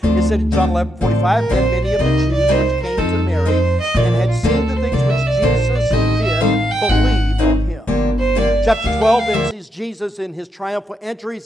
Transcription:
0.03 upright bass D2, steel-string acoustic guitar D3 F3 C4 D4 A4
0.52 steel-string acoustic guitar D3 F3 C4 D4 A4
1.01 upright bass A1, steel-string acoustic guitar D3 F3 C4 D4 A4
1.34 violin A#4
1.49 upright bass A#1, steel-string acoustic guitar D3 F3 C4 D4 A4, violin C5
1.84 violin D5
1.99 upright bass C2, steel-string acoustic guitar C3 G3 A#3 D#4 G4, violin D#5
2.32 violin D5
2.48 steel-string acoustic guitar C3 G3 A#3 D#4 G4, violin C5
2.83 violin A#4
2.97 upright bass F2, steel-string acoustic guitar F3 C4 D#4 A4, violin A4
3.30 violin A#4
3.45 steel-string acoustic guitar F3 C4 D#4 A4, violin C5
3.80 violin D#5
3.94 upright bass A#1, steel-string acoustic guitar D3 F3 A#3 D4 A4, violin D5
4.29 violin F4
4.43 upright bass D2, steel-string acoustic guitar D3 F3 A#3 D4 A4, violin A4
4.76 violin C5
4.92 upright bass C2, steel-string acoustic guitar D3 F3 A#3 D4 A4, violin D5
5.09 violin E5
5.27 violin D5
5.42 upright bass A#1, steel-string acoustic guitar D3 F3 A#3 D4 A4, violin C5
5.75 violin D5
5.91 upright bass A1, steel-string acoustic guitar D#3 G3 C4 G4 A4, violin D#5
6.23 violin E5
6.41 steel-string acoustic guitar D#3 G3 C4 G4 A4, violin F5
6.71 violin G5
6.89 upright bass G#1, steel-string acoustic guitar D#3 F#3 C4 D#4 G#4, violin F#5
7.38 steel-string acoustic guitar D#3 F#3 C4 D#4 G#4
7.87 upright bass G1, steel-string acoustic guitar D3 F3 A#3 D4 G4
8.19 violin C5
8.35 steel-string acoustic guitar D3 F3 A#3 D4 G4, violin D5
8.68 violin E5
8.84 upright bass D2, steel-string acoustic guitar D3 F3 A#3 D4 G4, violin F5
9.02 violin G5
9.19 violin F5
9.33 steel-string acoustic guitar D3 F3 A#3 D4 G4, violin E5

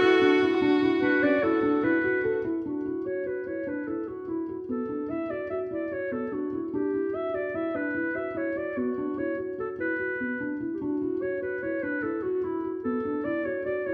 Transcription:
Already playing: viola F#4
0.01 felt piano E4, clarinet A4
0.22 felt piano D4
0.42 felt piano E4
0.62 felt piano D4
0.82 felt piano E4
1.02 felt piano D4, clarinet B4
1.23 felt piano C#4, clarinet D5
1.43 felt piano E4, clarinet A4
1.63 felt piano D4
1.83 felt piano E4, clarinet B4
2.04 felt piano F#4
2.24 felt piano A4
2.45 felt piano E4
2.66 felt piano D4, clarinet F#4
2.85 felt piano E4
3.06 felt piano F#4, clarinet C#5
3.26 felt piano F#4, clarinet B4
3.47 felt piano E4, clarinet C#5
3.67 felt piano D4, clarinet B4
3.88 felt piano E4, clarinet A4
4.08 felt piano F#4, clarinet F#4
4.28 felt piano E4, clarinet E4
4.49 felt piano F#4
4.69 felt piano B3, clarinet A4
4.89 felt piano D4
5.10 felt piano E4, clarinet E5
5.30 clarinet D5
5.50 felt piano F#4, clarinet E5
5.71 felt piano E4, clarinet D5
5.92 felt piano F#4, clarinet C#5
6.11 felt piano B3, clarinet A4
6.32 felt piano D4, clarinet F#4
6.53 felt piano E4
6.73 felt piano D4, clarinet G4
6.94 felt piano E4
7.14 felt piano F#4, clarinet E5
7.34 felt piano F#4, clarinet D5
7.54 felt piano E4, clarinet E5
7.75 felt piano D4, clarinet B4
7.95 felt piano E4
8.15 felt piano F#4, clarinet E5
8.35 felt piano E4, clarinet C#5
8.56 felt piano F#4, clarinet D5
8.77 felt piano B3, clarinet F#4
8.98 felt piano D4
9.18 felt piano E4, clarinet C#5
9.38 felt piano F#4
9.58 felt piano F#4, clarinet A4
9.79 felt piano E4, clarinet B4
9.99 felt piano F#4
10.20 felt piano B3
10.40 felt piano D4
10.60 felt piano E4
10.74 clarinet G4
10.81 felt piano D4, clarinet F#4
11.01 felt piano E4
11.22 felt piano F#4, clarinet C#5
11.42 felt piano F#4, clarinet B4
11.63 felt piano E4, clarinet C#5
11.83 felt piano D4, clarinet B4
12.03 felt piano E4, clarinet A4
12.23 clarinet F#4, felt piano F#4
12.44 clarinet E4, felt piano E4
12.64 felt piano F#4
12.84 felt piano B3, clarinet A4
13.05 felt piano D4
13.25 felt piano E4, clarinet D5
13.45 felt piano F#4, clarinet C#5
13.66 felt piano F#4, clarinet D5
13.86 felt piano E4, clarinet C#5

